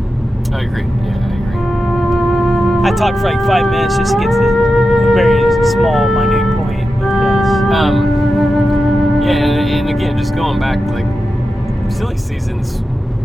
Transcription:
0.24 cello section G3
1.50 duduk F4
2.90 duduk A4
3.00 duduk G4
4.10 duduk A#4
5.92 duduk A4
6.99 duduk G4
7.82 duduk D4

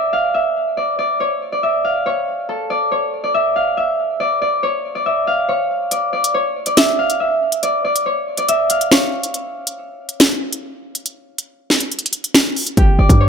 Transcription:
Already playing: harp D5 E5
0.13 harp F5
0.34 harp E5
0.77 harp D5
0.99 harp D5
1.20 harp C#5
1.52 harp D5
1.63 harp E5
1.85 harp F5
2.06 harp C#5
2.49 harp A4
2.70 harp D5
2.92 harp C#5
3.24 harp D5
3.34 harp E5
3.56 harp F5
3.77 harp E5
4.20 harp D5
4.42 harp D5
4.63 harp C#5
4.95 harp D5
5.06 harp E5
5.27 harp F5
5.49 harp C#5
5.91 harp D5, closed hi-hat
6.13 harp D5
6.24 closed hi-hat
6.34 harp C#5
6.66 harp D5, closed hi-hat
6.77 harp E5, snare, closed hi-hat
6.99 harp F5
7.10 closed hi-hat
7.20 harp E5
7.52 closed hi-hat
7.63 harp D5, closed hi-hat
7.84 harp D5
7.96 closed hi-hat
8.06 harp C#5
8.37 harp D5, closed hi-hat
8.49 harp E5, closed hi-hat
8.70 harp F5, closed hi-hat
8.81 closed hi-hat
8.91 harp C#5, snare
9.23 closed hi-hat
9.34 closed hi-hat
9.67 closed hi-hat
10.09 closed hi-hat
10.20 snare, closed hi-hat
10.53 closed hi-hat
10.95 closed hi-hat
11.06 closed hi-hat
11.38 closed hi-hat
11.70 snare
11.80 closed hi-hat
11.92 closed hi-hat
11.99 closed hi-hat
12.06 closed hi-hat
12.13 closed hi-hat
12.24 closed hi-hat
12.34 snare
12.56 open hi-hat
12.67 closed hi-hat
12.77 808-style bass G1, harp G4, kick, closed hi-hat
12.99 808-style bass G1, harp D5
13.09 808-style bass G2, kick, closed hi-hat
13.20 harp C#5

